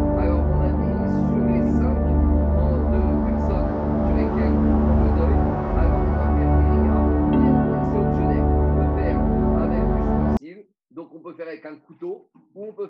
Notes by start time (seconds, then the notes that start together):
Already playing: G1 D2 G3 A#3 D4
1.53 A3
2.85 F#4
7.33 C4